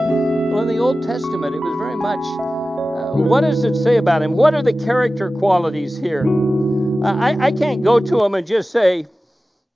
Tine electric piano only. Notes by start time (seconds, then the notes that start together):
Already playing: G#4
0.05 E3 B3 C#4
0.10 F#4 G#4
1.24 C#6
1.62 B5
2.01 G#5
2.39 E5
2.78 C#5
3.13 C#3 G#3 D#4
3.18 E4 A#4
3.26 B4
6.21 C#3 G#3 D#4
6.25 E4 F#4